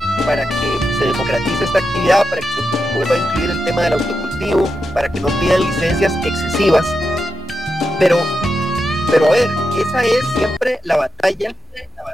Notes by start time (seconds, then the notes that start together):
Already playing: G#3 C4 D4 F4 E5
0.04 G2
0.17 A#1 A#2 G#3 C4 D4, snare, closed hi-hat
0.49 A#2 G#3 C4 D4 D5, open hi-hat
0.79 A#1 C3 G#3 D4 F4 D5, kick, closed hi-hat
1.14 A#1 A#4, closed hi-hat
1.45 A#2 G#3 C4 D4 D5, snare, closed hi-hat
1.77 A#1 C#5, closed hi-hat
1.94 G#3 C4 D4, closed hi-hat
2.09 closed hi-hat
2.41 D5, muted fingered electric bass stroke, closed hi-hat
2.58 A#2, closed hi-hat
2.72 A#2 G#3 C4 D4, snare, closed hi-hat
2.91 A#2
3.03 A#2 G#3 C4 D4 E5, open hi-hat
3.22 G2, closed hi-hat
3.34 D2 G#3 C4 D4 F4 F5, kick, closed hi-hat
3.54 closed hi-hat
3.67 A#1, closed hi-hat
3.99 A#2 G#3 C4 D4, snare, closed hi-hat
4.31 D2, closed hi-hat
4.48 G#3 C4 D4, closed hi-hat
4.64 snare
4.82 snare
5.13 G2, snare
5.26 A#1 A#2 C3 G#3 C4 D4 F4 C#5, snare
5.57 A#2 G#3 C4 D4, snare
5.78 snare
5.89 D#2 D#3 G3 A#3 C#4 F4 G5, kick, closed hi-hat
6.22 D#2 F5, closed hi-hat
6.53 D#3 G3 C#4 F4 D#5, snare, closed hi-hat
6.85 D#2, closed hi-hat
7.02 G3 C#4 F4, closed hi-hat
7.17 F5, closed hi-hat
7.48 G5, muted fingered electric bass stroke, closed hi-hat
7.66 D#3, closed hi-hat
7.80 D#3 G3 C#4 F4, snare, closed hi-hat
7.99 D#3
8.12 D#3 G3 C#4 F4 D#5, open hi-hat
8.30 C3, closed hi-hat
8.42 G2 C#3 G3 A#3 F4 C#5, kick, closed hi-hat
8.62 closed hi-hat
8.75 D#2 D#5, closed hi-hat
9.07 D#3 G3 C#4 F4, snare, closed hi-hat
9.39 G2, closed hi-hat
9.56 G3 C#4 F4, closed hi-hat
9.71 closed hi-hat
9.89 closed hi-hat
10.03 D#5, closed hi-hat
10.21 C3, snare
10.35 D#2 D#3 G3 C#4 F4, snare, closed hi-hat